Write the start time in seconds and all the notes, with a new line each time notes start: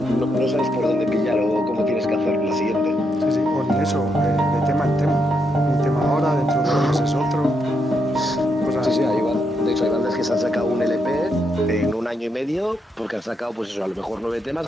Already playing: C3 D#5
0.10 D#4 G4
0.34 G3 D#5
0.59 A#5
0.83 D#4 D#5
1.07 G3 G4
1.32 D#4 D#5
1.55 A#5
1.78 G3 D#5
2.04 D#4 G4
2.26 G3 D#5
2.51 A#5
2.74 D#4 D#5
2.98 G3 G4
3.22 D#4 D#5
3.46 A#5
3.69 G2 F5
3.92 G4
4.14 D3 F5
4.38 A#5
4.62 F5
4.85 D3 G4
5.07 F5
5.31 A#5
5.55 D3 F5
5.80 G4
6.01 D3 F5
6.26 A#5
6.48 F5
6.72 D3 G4
6.96 F5
7.21 A#5
7.44 C3 D#5
7.68 D#4 G4
7.91 G3 D#5
8.15 A#5
8.38 D#4 D#5
8.61 G3 G4
8.85 D#4 D#5
9.10 A#5
9.34 G3 D#5
9.58 D#4 G4
9.82 G3 D#5
10.07 A#5
10.31 D#4 D#5
10.56 G3 G4
10.80 D#4 D#5
11.05 A#5
11.31 F2 D#5
11.57 D#4 G#4
11.82 C3 D#5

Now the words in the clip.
No, no sabes por dónde pillar o cómo tienes que hacer la siguiente. Sí, sí, o ni eso, eh, de tema en tema. Un tema ahora, dentro de dos meses otro. Sí, sí, de hecho hay bandas que se han sacado un LP en un año y medio porque han sacado pues eso, a lo mejor nueve temas